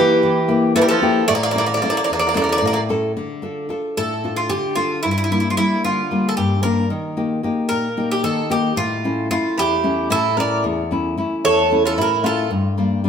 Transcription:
Already playing: bouzouki E3 G4, nylon-string guitar A#3 E4 G4
0.23 nylon-string guitar E3
0.48 nylon-string guitar A#3 E4 G4
0.76 bouzouki E3 A4, nylon-string guitar E4
0.82 bouzouki G3 A#4
0.89 bouzouki F3 A4
1.02 nylon-string guitar A#3 E4 G4
1.28 nylon-string guitar A2, bouzouki A3 D5
1.35 bouzouki A#3 D5
1.43 bouzouki A#3 D5
1.51 bouzouki A#3 D5, nylon-string guitar C#4 E4
1.56 nylon-string guitar A4, bouzouki D5
1.60 bouzouki A#3
1.66 bouzouki A#3 D5
1.74 bouzouki A#3 D5
1.82 bouzouki A#3 D5, nylon-string guitar C#4 E4 A4
1.90 bouzouki A#3 D5
1.97 bouzouki A#3 D5
2.04 bouzouki A#3 D5
2.10 nylon-string guitar E2, bouzouki A#3 D5
2.19 bouzouki A#3 D5
2.27 bouzouki A#3 D5
2.34 bouzouki A#3 D5, nylon-string guitar C#4 E4 A4
2.42 bouzouki A#3 D5
2.49 bouzouki A#3 D5
2.57 bouzouki A#3 D5
2.62 nylon-string guitar A2, bouzouki A#3
2.67 bouzouki D5
2.73 bouzouki A#3 D5
2.89 nylon-string guitar C#4 E4 A4
3.17 nylon-string guitar D3
3.42 nylon-string guitar D4 F4 A4
3.69 nylon-string guitar D4 F4 A4
3.97 nylon-string guitar A2, bouzouki A4
4.24 nylon-string guitar D4 F4 A4
4.36 bouzouki F4
4.49 nylon-string guitar D3, bouzouki G4
4.75 nylon-string guitar D4 F4 A4, bouzouki F4
5.03 nylon-string guitar G2, bouzouki E4
5.11 bouzouki E4
5.18 bouzouki E4
5.24 bouzouki E4
5.31 nylon-string guitar G3 A#3 D4, bouzouki E4
5.40 bouzouki E4
5.50 bouzouki F4
5.57 nylon-string guitar G3 A#3 D4, bouzouki E4
5.85 nylon-string guitar D3, bouzouki F4
6.11 nylon-string guitar G3 A#3 D4
6.29 bouzouki A4
6.37 nylon-string guitar G2, bouzouki G4
6.63 nylon-string guitar G3 A#3 D4, bouzouki A#4
6.90 nylon-string guitar D#3
7.17 nylon-string guitar A#3 D#4 G4
7.43 nylon-string guitar A#3 D#4 G4
7.69 nylon-string guitar A#2, bouzouki A#4
7.97 nylon-string guitar A#3 D#4 G4
8.12 bouzouki G4
8.23 nylon-string guitar D#3, bouzouki A4
8.50 nylon-string guitar A#3 D#4 G4, bouzouki G4
8.76 nylon-string guitar A2, bouzouki F4
9.04 nylon-string guitar A3 C#4 E4
9.30 nylon-string guitar A3 C#4 E4, bouzouki F4
9.58 nylon-string guitar E2, bouzouki E4 G4
9.84 nylon-string guitar A3 C#4 E4
10.10 nylon-string guitar A2, bouzouki E4 A4
10.37 nylon-string guitar A3 C#4 E4, bouzouki A#4 D5
10.64 nylon-string guitar E2
10.91 nylon-string guitar A3 C#4 E4
11.17 nylon-string guitar A3 C#4 E4
11.45 nylon-string guitar E2, bouzouki A4 C#5
11.71 nylon-string guitar A3 C#4 E4
11.85 bouzouki F4 A4
11.98 nylon-string guitar A2, bouzouki E4 A#4
12.23 nylon-string guitar A3 C#4 E4, bouzouki F4 A4
12.50 nylon-string guitar G2
12.78 nylon-string guitar G3 A#3 D4
13.04 nylon-string guitar G3 A#3 D4

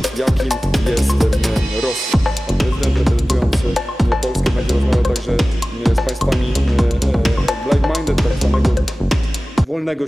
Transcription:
0.04 snare, closed hi-hat, high bongo, maracas
0.16 maracas
0.27 analog synth bass F#1, kick, closed hi-hat, maracas
0.40 snare, high bongo, maracas
0.51 closed hi-hat, cowbell, low woodblock, maracas
0.63 analog synth bass F#1, closed hi-hat, maracas
0.74 kick, snare, closed hi-hat, maracas
0.86 snare, high bongo, maracas
0.97 analog synth bass C#2, closed hi-hat, maracas
1.09 snare, low woodblock, maracas
1.20 kick, closed hi-hat, reverse cymbal, maracas
1.33 closed hi-hat, high bongo, maracas
1.44 analog synth bass A1, snare, closed hi-hat, maracas
1.56 analog synth bass F#1, kick, maracas
2.13 analog synth bass F#1, kick, closed hi-hat, low woodblock
2.26 snare, cowbell, high bongo
2.37 closed hi-hat
2.49 analog synth bass F#1, closed hi-hat
2.60 kick, snare, closed hi-hat
2.72 low woodblock
2.83 analog synth bass C#2, closed hi-hat
2.96 snare
3.06 kick, closed hi-hat
3.19 closed hi-hat
3.30 analog synth bass C#2, closed hi-hat, low woodblock
3.42 analog synth bass C#2, kick
3.53 kick, snare, closed hi-hat
3.65 analog synth bass F#1
3.76 closed hi-hat, cowbell, high bongo
3.89 low woodblock
4.00 analog synth bass F#1, kick, closed hi-hat
4.12 cowbell, high bongo
4.23 closed hi-hat
4.35 analog synth bass F#1, closed hi-hat
4.46 kick, snare, closed hi-hat, low woodblock
4.58 snare, high bongo
4.69 analog synth bass C#2, closed hi-hat
4.93 kick, closed hi-hat
5.05 closed hi-hat, high bongo, low woodblock
5.16 snare, closed hi-hat
5.28 analog synth bass F#1
5.39 kick, snare, closed hi-hat
5.51 closed hi-hat
5.62 closed hi-hat, low woodblock
5.86 analog synth bass F#1, kick, closed hi-hat
5.98 snare, cowbell, high bongo
6.09 closed hi-hat
6.21 analog synth bass F#1, closed hi-hat, low woodblock
6.32 kick, snare, closed hi-hat
6.55 analog synth bass C#2, closed hi-hat
6.68 snare
6.79 kick, closed hi-hat, low woodblock
6.91 closed hi-hat
7.02 analog synth bass C#2, closed hi-hat
7.14 analog synth bass C#2, kick
7.25 kick, snare, closed hi-hat
7.37 analog synth bass F#1, low woodblock
7.48 closed hi-hat, cowbell, high bongo
7.72 analog synth bass F#1, kick, closed hi-hat
7.84 cowbell, high bongo
7.95 closed hi-hat, low woodblock
8.07 analog synth bass F#1, closed hi-hat
8.18 kick, snare, closed hi-hat
8.30 snare, high bongo
8.41 analog synth bass C#2, closed hi-hat
8.54 low woodblock
8.65 kick, closed hi-hat
8.77 closed hi-hat, high bongo
8.88 snare, closed hi-hat
9.00 analog synth bass F#1
9.11 kick, snare, closed hi-hat, low woodblock
9.23 closed hi-hat
9.34 closed hi-hat
9.58 analog synth bass F#1, kick, closed hi-hat, low woodblock

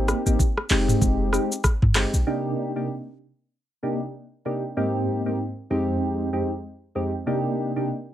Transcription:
Already playing: 808-style bass G#1, synth keys A#3 C4 D#4 G4
0.08 cross-stick, shaker
0.26 808-style bass G#1, synth keys A#3 C4 D#4 G4, shaker
0.39 kick, shaker
0.57 cross-stick
0.69 808-style bass F1, synth keys G#3 C4 D#4 G4, clap, open hi-hat, shaker
0.88 mid tom, shaker
1.02 808-style bass F1, kick, shaker
1.33 synth keys G#3 C4 D#4 G4, cross-stick, shaker
1.52 shaker
1.64 kick, cross-stick, shaker
1.82 808-style bass G1, mid tom
1.94 synth keys G#3 C4 D#4 G4, cross-stick, clap, open hi-hat, shaker
2.14 808-style bass A#1, shaker
2.26 synth keys C3 A#3 D4 D#4 G4
2.76 synth keys C3 A#3 D4 D#4 G4
3.83 synth keys C3 A#3 D4 D#4 G4
4.45 synth keys C3 A#3 D4 D#4 G4
4.77 synth keys G#2 A#3 C4 D#4 G4
5.26 synth keys G#2 A#3 C4 D#4 G4
5.70 synth keys F2 G#3 C4 D#4 G4
6.33 synth keys F2 G#3 C4 D#4 G4
6.95 synth keys F2 G#3 C4 D#4 G4
7.26 synth keys C3 A#3 D4 D#4 G4
7.76 synth keys C3 A#3 D4 D#4 G4

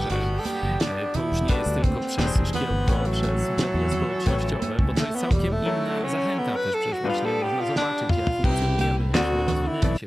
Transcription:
Already playing: horn section D3 G3 B3 G4, grand piano G3 A4 B4 F#5, tenor saxophone G4
0.10 fingered electric bass G1, tenor saxophone F#4, closed hi-hat, muted conga
0.39 tenor saxophone A4
0.45 tenor saxophone G4, closed hi-hat, muted conga, high conga
0.63 fingered electric bass F#1
0.80 tenor saxophone D4, snare, closed hi-hat, muted conga
1.14 tenor saxophone E4, muted fingered electric bass stroke, closed hi-hat, muted conga, low conga
1.32 fingered electric bass E1
1.48 grand piano G3 F#4 A4 B4, tenor saxophone D4, kick, closed hi-hat
1.66 fingered electric bass D2
1.83 tenor saxophone C4, kick, closed hi-hat, high conga
2.01 snare
2.18 fingered electric bass E1, horn section D3 G#3 C4 G#4, grand piano E3 D4 G4 G#4 B4, snare, closed hi-hat, muted conga, high conga
2.26 grand piano C5
2.36 fingered electric bass F1, kick
2.53 tenor saxophone B3, closed hi-hat, high conga, low conga
2.71 fingered electric bass G1
2.87 fingered electric bass A1, horn section E3 A3 C#4 A4, grand piano A3 B4 C#5 G5, kick, closed hi-hat, muted conga
3.05 tenor saxophone F#3, closed hi-hat
3.23 closed hi-hat, high conga
3.57 muted fingered electric bass stroke, snare, closed hi-hat, muted conga
3.74 fingered electric bass E2
3.91 closed hi-hat, muted conga, low conga
4.26 fingered electric bass A1, grand piano A3 B4 C#5 G5, kick, closed hi-hat, muted conga
4.62 closed hi-hat, muted conga, high conga
4.79 fingered electric bass C#2, kick
4.95 tenor saxophone A3, snare, closed hi-hat, muted conga, high conga
5.15 tenor saxophone B3
5.31 fingered electric bass E1, tenor saxophone G3, kick, closed hi-hat, muted conga, high conga, low conga
5.52 tenor saxophone A3
5.65 horn section C#3 F#3 A3 F#4, grand piano F#3 C#4 E4 A4
6.04 tenor saxophone C#4
6.38 tenor saxophone B3
6.56 tenor saxophone B4
6.74 tenor saxophone A4
6.93 tenor saxophone F#4
7.04 horn section D3 G3 B3 G4, grand piano G3 D4 F4 B4
7.09 tenor saxophone F4
7.25 tenor saxophone A4
7.43 tenor saxophone G4
7.60 tenor saxophone F4
7.76 tenor saxophone D4, snare
8.09 tenor saxophone F4, mid tom
8.27 floor tom
8.43 fingered electric bass C2, grand piano C3 C4 D#4 B4, tenor saxophone G4, kick, crash, muted conga
8.51 grand piano E4
8.61 closed hi-hat
8.79 tenor saxophone G4, closed hi-hat, muted conga, high conga
9.13 fingered electric bass D2, grand piano D3 C4 F#4 D5, tenor saxophone F#4, snare, closed hi-hat
9.48 closed hi-hat, low conga
9.67 tenor saxophone E4
9.82 fingered electric bass B1, grand piano B2 B3 A4 D5, kick, closed hi-hat, low conga

